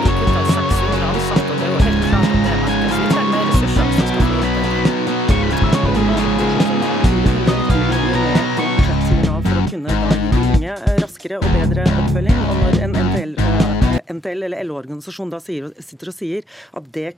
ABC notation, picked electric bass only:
X:1
M:4/4
L:1/16
Q:1/4=137
K:Dbmix
V:1 name="Picked electric bass" clef=bass
G,,,2 G,,4 G,,,8 z2 | D,,,3 A,,, z A,,,8 z3 | C,,2 C,,4 C,,8 z2 | D,,,3 A,,, z A,,,8 z3 |
C,,2 C,,4 C,,8 z2 | D,,,4 D,,,2 G,,,2 z2 A,,,4 C,,2 | z8 _F,,,2 D,,,2 D,,,2 D,,,2 | D,,,4 D,,,2 G,,,2 z2 A,,,4 C,,2 |]